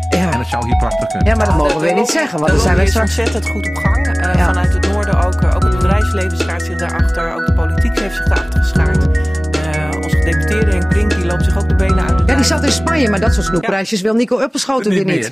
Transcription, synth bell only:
Already playing: F#5
0.32 A#5
0.52 G#5
0.72 F#5
0.91 E5
1.11 F#5
1.50 A#5
1.70 G#5
1.89 F#5
2.48 F#6
2.87 A#6
3.46 C#7
3.66 B6
3.85 A#6
4.05 G#6
4.25 F#6
4.64 A#6
4.83 G#6
5.03 F#6
5.62 E6
6.01 F#6
6.60 A#6
6.79 G#6
6.99 F#6
7.19 E6
7.38 F#6
7.77 A#6
7.97 G#6
8.17 F#6
8.76 F#6
9.15 A#6
9.74 C#7
9.93 B6
10.13 A#6
10.33 G#6
10.52 F#6
10.91 A#6
11.11 G#6
11.30 F#6
11.89 E6
12.29 F#6
12.87 A#6
13.07 G#6
13.27 F#6
13.46 E6

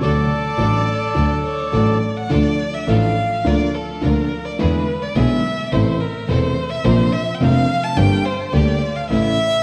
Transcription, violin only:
0.02 D5
1.44 C#5
1.73 D5
2.17 F#5
2.31 D5
2.74 E5
2.89 F5
3.46 D5
3.74 A4
4.02 A#4
4.45 D5
4.59 B4
5.02 D5
5.16 E5
5.72 C5
6.01 A#4
6.29 C5
6.70 E5
6.85 C5
7.12 E5
7.34 G5
7.41 F5
7.83 A5
7.96 G5
8.25 C5
8.53 D5
8.96 F5
9.10 E5

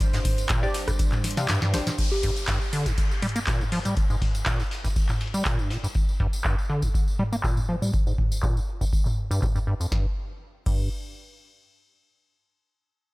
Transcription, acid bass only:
0.13 G#2
0.50 A#2
0.63 G2
0.88 G2
1.37 C3
1.49 G2
1.62 G2
1.74 G1
1.87 A#2
2.23 G2
2.48 G2
2.73 D3
2.86 G2
3.22 G3
3.36 A#3
3.47 A#2
3.60 G2
3.72 F3
3.85 G3
4.10 G#2
4.46 A#2
4.60 G2
4.84 G2
5.34 G3
5.46 A#2
5.59 G2
5.70 A#2
5.84 G2
6.20 G2
6.45 G2
6.70 D3
6.83 G2
7.19 G3
7.32 A#3
7.44 A#2
7.57 G2
7.69 F3
7.82 G3
8.07 G#2
8.43 A#2
8.56 G2
8.81 G2
9.31 G2
9.42 G2
9.55 G2
9.67 G2
9.80 F2
9.92 G2
10.66 G2

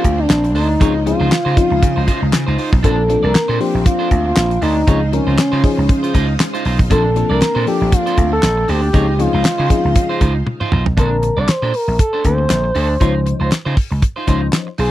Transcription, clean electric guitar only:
0.04 muted clean electric guitar stroke
0.18 muted clean electric guitar stroke
0.44 muted clean electric guitar stroke
0.55 D4 A4 C5
0.69 muted clean electric guitar stroke
0.80 D#4 F4 C#5
0.95 muted clean electric guitar stroke
1.06 muted clean electric guitar stroke
1.20 D#4 F4 C5
1.31 muted clean electric guitar stroke
1.45 D#4 F4 C5
1.57 muted clean electric guitar stroke
1.71 muted clean electric guitar stroke
1.82 muted clean electric guitar stroke
1.96 D#4 F4 C5
2.07 D#4 F4 C5
2.21 muted clean electric guitar stroke
2.32 muted clean electric guitar stroke
2.47 D#4 F4 C5
2.57 D#4 F4 C5
2.72 muted clean electric guitar stroke
2.83 D4 A4 C5
2.98 muted clean electric guitar stroke
3.09 muted clean electric guitar stroke
3.23 D4 A4 D5
3.34 muted clean electric guitar stroke
3.48 D4 A4 C5
3.60 muted clean electric guitar stroke
3.74 muted clean electric guitar stroke
3.85 muted clean electric guitar stroke
3.99 D4 A4 C5
4.10 muted clean electric guitar stroke
4.25 muted clean electric guitar stroke
4.50 muted clean electric guitar stroke
4.62 D4 A4 C5
4.76 muted clean electric guitar stroke
4.87 D#4 F4 C#5
5.02 muted clean electric guitar stroke
5.13 muted clean electric guitar stroke
5.27 D#4 F4 C5
5.52 D#4 F4 C5
5.63 muted clean electric guitar stroke
5.77 muted clean electric guitar stroke
5.88 muted clean electric guitar stroke
6.03 D#4 F4 C5
6.14 D#4 F4 C5
6.28 muted clean electric guitar stroke
6.39 muted clean electric guitar stroke
6.54 D#4 F4 C5
6.65 D#4 F4 C5
6.79 muted clean electric guitar stroke
6.90 D4 A4 C5
7.05 muted clean electric guitar stroke
7.16 muted clean electric guitar stroke
7.30 D4 A4 D5
7.41 muted clean electric guitar stroke
7.55 D4 A4 C5
7.66 muted clean electric guitar stroke
7.81 muted clean electric guitar stroke
7.92 muted clean electric guitar stroke
8.06 D4 A4 C5
8.32 muted clean electric guitar stroke
8.57 muted clean electric guitar stroke
8.68 D4 A4 C5
8.83 muted clean electric guitar stroke
8.93 D#4 F4 C#5
9.08 muted clean electric guitar stroke
9.19 muted clean electric guitar stroke
9.33 D#4 F4 C5
9.44 muted clean electric guitar stroke
9.58 D#4 F4 C5
9.70 muted clean electric guitar stroke
9.84 muted clean electric guitar stroke
9.95 muted clean electric guitar stroke
10.09 D#4 F4 C5
10.21 D#4 F4 C5
10.35 muted clean electric guitar stroke
10.46 muted clean electric guitar stroke
10.60 D#4 F4 C5
10.72 D#4 F4 C5
10.86 muted clean electric guitar stroke
10.97 D4 A4 C5
11.11 muted clean electric guitar stroke
11.22 muted clean electric guitar stroke
11.37 D4 A4 D5
11.48 muted clean electric guitar stroke
11.62 D4 A4 C5
11.74 muted clean electric guitar stroke
11.88 muted clean electric guitar stroke
11.99 muted clean electric guitar stroke
12.13 D4 A4 C5
12.38 muted clean electric guitar stroke
12.64 muted clean electric guitar stroke
12.75 D4 A4 C5
12.89 muted clean electric guitar stroke
13.00 D#4 F4 C#5
13.15 muted clean electric guitar stroke
13.26 muted clean electric guitar stroke
13.40 D#4 F4 C5
13.51 muted clean electric guitar stroke
13.65 D#4 F4 C5
13.76 muted clean electric guitar stroke
13.91 muted clean electric guitar stroke
14.02 muted clean electric guitar stroke
14.16 D#4 F4 C5
14.27 D#4 F4 C5
14.42 muted clean electric guitar stroke
14.67 muted clean electric guitar stroke
14.78 D#4 F4 C5

